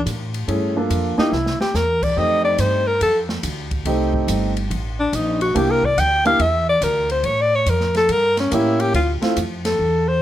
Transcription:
0.06 0.47 A2 medium
0.06 hi-hat pedal medium
0.06 ride medium
0.34 ride soft
0.47 0.89 G2 medium
0.47 0.73 A3 medium
0.47 0.73 C#4 medium
0.47 0.73 E4 medium
0.47 0.74 G#4 medium
0.47 kick soft
0.47 ride medium
0.76 1.13 A#3 medium
0.76 1.13 D4 medium
0.76 1.13 F4 medium
0.76 1.13 A4 medium
0.90 1.16 F2 medium
0.90 kick soft
0.90 hi-hat pedal medium
0.90 ride medium
1.18 1.31 A#3 medium
1.18 1.31 D4 medium
1.18 1.35 D#4 medium
1.18 1.31 E4 medium
1.18 1.32 G4 medium
1.18 muted upright bass stroke soft
1.18 snare medium
1.32 1.58 C2 medium
1.32 1.60 E4 medium
1.32 snare soft
1.46 snare soft
1.60 1.77 G4 medium
1.60 muted upright bass stroke soft
1.60 snare medium
1.74 2.15 E2 medium
1.74 2.05 A#4 medium
1.74 snare medium
1.74 hi-hat pedal medium
2.03 2.19 D5 medium
2.03 kick medium
2.03 crash medium
2.17 2.58 F2 medium
2.17 2.81 A3 medium
2.17 2.81 C4 soft
2.17 2.82 D#4 soft
2.17 2.82 G4 medium
2.17 2.44 D#5 medium
2.17 kick soft
2.44 2.61 D5 medium
2.58 3.00 G2 medium
2.58 2.88 C5 medium
2.58 kick soft
2.58 hi-hat pedal soft
2.58 ride medium
2.87 3.01 A#4 medium
3.01 3.42 F2 medium
3.01 3.19 A4 medium
3.01 kick soft
3.01 ride medium
3.29 snare soft
3.43 3.84 D2 medium
3.43 kick soft
3.43 hi-hat pedal soft
3.43 ride medium
3.71 kick medium
3.71 ride soft
3.85 4.27 C2 medium
3.85 4.50 A3 medium
3.85 4.51 C4 medium
3.85 4.51 D#4 medium
3.85 4.51 G4 medium
3.85 kick soft
3.85 ride medium
4.14 kick medium
4.28 4.69 G1 medium
4.28 hi-hat pedal medium
4.28 ride medium
4.57 ride soft
4.70 5.11 A1 medium
4.70 kick soft
4.70 ride medium
4.99 5.16 D4 medium
5.13 5.54 A#1 medium
5.13 5.41 D#4 medium
5.13 kick soft
5.13 hi-hat pedal soft
5.13 ride medium
5.41 5.57 F#4 medium
5.41 ride soft
5.54 5.96 C2 medium
5.54 5.80 A#3 medium
5.54 5.80 D4 medium
5.54 5.81 E4 medium
5.54 5.72 G4 medium
5.54 5.81 G4 medium
5.54 kick soft
5.54 ride medium
5.71 5.86 A#4 medium
5.83 6.01 D5 medium
5.83 kick soft
5.97 6.39 D2 medium
5.97 6.26 G5 loud
5.97 kick soft
5.97 hi-hat pedal medium
5.97 ride medium
6.25 6.38 A#3 medium
6.25 6.38 D4 medium
6.25 6.39 E4 medium
6.25 6.39 G4 medium
6.25 6.43 F5 loud
6.25 ride soft
6.39 6.81 E2 medium
6.39 6.69 E5 medium
6.39 kick soft
6.39 ride medium
6.69 6.85 D5 medium
6.81 7.23 D2 medium
6.81 7.11 A#4 medium
6.81 kick soft
6.81 hi-hat pedal medium
6.81 ride medium
7.10 7.27 C5 medium
7.10 ride soft
7.23 7.65 A2 medium
7.23 7.43 C#5 medium
7.23 kick soft
7.23 ride medium
7.41 7.57 D5 loud
7.55 7.71 C#5 medium
7.66 8.08 F2 medium
7.66 7.96 A#4 medium
7.66 kick soft
7.66 hi-hat pedal medium
7.66 ride medium
7.80 snare soft
7.95 8.13 A4 medium
7.95 snare soft
7.95 ride soft
8.09 8.50 G2 medium
8.09 8.39 A#4 medium
8.09 kick soft
8.09 ride medium
8.37 8.56 C#4 medium
8.37 snare soft
8.37 ride soft
8.51 8.93 A2 medium
8.51 8.94 A#3 medium
8.51 8.94 C#4 medium
8.51 8.94 E4 medium
8.51 8.82 E4 medium
8.51 8.95 G4 medium
8.51 kick soft
8.51 hi-hat pedal soft
8.51 ride medium
8.80 8.95 G4 medium
8.80 ride soft
8.94 9.20 D2 medium
8.94 9.12 F4 medium
8.94 kick soft
8.94 ride medium
9.21 9.35 A3 medium
9.21 9.35 C4 medium
9.21 9.35 E4 medium
9.21 9.36 F4 medium
9.21 muted upright bass stroke soft
9.21 snare medium
9.21 ride soft
9.37 9.78 F2 medium
9.37 kick soft
9.37 hi-hat pedal medium
9.37 ride medium
9.65 10.10 A4 medium
9.65 snare soft
9.65 ride medium
9.79 10.20 E2 medium
9.79 kick soft
10.08 10.21 C5 medium

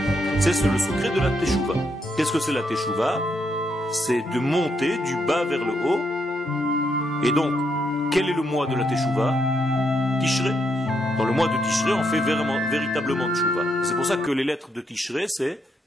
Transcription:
0.00 1.71 G3 soft
0.00 0.74 D4 medium
0.00 0.89 D4 medium
0.00 1.78 G4 soft
0.00 0.60 A#4 medium
0.05 0.15 G1 soft
0.05 0.15 G2 soft
0.05 0.13 D3 soft
0.33 0.43 G1 soft
0.33 0.43 G2 soft
0.33 0.41 D3 soft
0.61 0.70 G1 medium
0.61 0.71 G2 medium
0.61 0.88 G3 soft
0.61 0.90 A#4 medium
0.89 0.99 C2 soft
0.89 0.99 C3 soft
0.89 0.97 F3 soft
0.89 1.41 F4 soft
0.89 1.71 F4 soft
0.89 1.46 C5 soft
1.18 1.28 C2 soft
1.18 1.26 C3 soft
1.18 1.24 F5 soft
1.46 1.54 C2 soft
1.46 1.55 C3 soft
1.46 1.73 G3 soft
1.46 1.55 A4 soft
1.46 2.02 G5 soft
1.74 1.83 C2 soft
1.74 1.82 C3 soft
1.74 1.83 F3 soft
1.74 1.82 G4 soft
2.02 4.27 A2 soft
2.02 4.21 A4 soft
2.02 4.21 E5 soft
2.02 2.58 C6 medium
2.02 triangle soft
2.22 3.31 A3 soft
2.40 2.76 C5 soft
2.58 3.69 A4 soft
2.58 3.14 D6 medium
2.77 3.50 C5 soft
2.95 4.06 E4 soft
3.14 4.27 E3 soft
3.14 3.70 C6 medium
3.32 5.35 A3 soft
3.51 3.87 C5 soft
3.70 4.61 A4 soft
3.70 4.11 B5 medium
3.88 5.16 C5 soft
4.07 4.27 E4 soft
4.07 4.52 A5 medium
4.25 8.15 F3 soft
4.25 6.42 F4 soft
4.25 8.35 F5 medium
4.44 5.54 F4 soft
4.52 4.79 G5 medium
4.62 4.98 A4 soft
4.80 5.90 F5 soft
4.80 5.35 A5 medium
4.99 5.71 A4 soft
5.17 6.27 C5 soft
5.34 6.63 A3 soft
5.34 5.62 F5 medium
5.55 7.37 F4 soft
5.63 5.69 G5 medium
5.73 6.08 A4 soft
5.90 8.69 F5 soft
5.90 6.44 A5 medium
6.09 6.99 A4 soft
6.28 6.48 C5 soft
6.45 8.68 D3 medium
6.45 8.34 D4 medium
6.45 7.00 C6 medium
6.64 7.74 A3 soft
6.83 7.18 D5 soft
7.00 8.10 A4 soft
7.00 7.56 D6 medium
7.19 7.92 D5 soft
7.38 8.46 F4 soft
7.56 8.68 D4 soft
7.56 8.11 B5 medium
7.75 8.69 A3 soft
7.93 8.29 D5 soft
8.12 8.69 A4 soft
8.12 8.53 A5 medium
8.30 8.68 D5 soft
8.48 8.68 F4 soft
8.48 8.92 G5 medium
8.66 10.88 C3 medium
8.66 10.87 C4 medium
8.66 10.90 E5 medium
8.84 9.93 C4 soft
8.94 9.21 F5 medium
9.03 9.39 E5 soft
9.21 10.30 C5 soft
9.21 9.76 G5 medium
9.40 10.12 E5 soft
9.58 10.67 E4 soft
9.76 10.88 G3 soft
9.76 10.04 E5 medium
9.94 11.03 C4 soft
10.13 10.49 E5 soft
10.31 11.22 C5 soft
10.50 13.10 E5 soft
10.68 11.41 E4 soft
10.86 13.10 A2 medium
10.86 13.07 A3 medium
10.86 13.07 C5 medium
10.86 11.38 A5 medium
11.04 12.16 C4 soft
11.23 11.59 C5 soft
11.40 11.78 E4 medium
11.40 11.82 C6 medium
11.60 12.34 C5 soft
11.79 12.51 E4 soft
11.83 11.97 D6 medium
11.96 13.10 E3 soft
11.96 12.51 E6 medium
12.17 14.17 C4 soft
12.35 12.70 C5 soft
12.52 12.88 E4 soft
12.52 12.93 A6 medium
12.72 13.43 C5 soft
12.89 13.10 E4 soft
12.95 13.08 G6 medium
13.07 14.27 F3 medium
13.07 14.27 F4 medium
13.07 14.27 A4 medium
13.07 13.91 F6 medium
13.26 14.27 F4 soft
13.45 13.81 C5 soft
13.63 14.27 F5 soft
13.82 14.27 C5 soft
13.91 14.19 E6 medium
14.00 14.27 A4 soft
14.18 14.27 C4 soft
14.18 14.27 D6 medium

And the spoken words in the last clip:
C'est le secret de la Teshuvah. Qu'est-ce que c'est la Teshuvah? C'est de monter du bas vers le haut. Et donc, quel est le mois de la Teshuvah Tishré. Dans le mois de Tishré, on fait vraiment, véritablement. Et c'est pour ça que les lettres de Tishré, c'est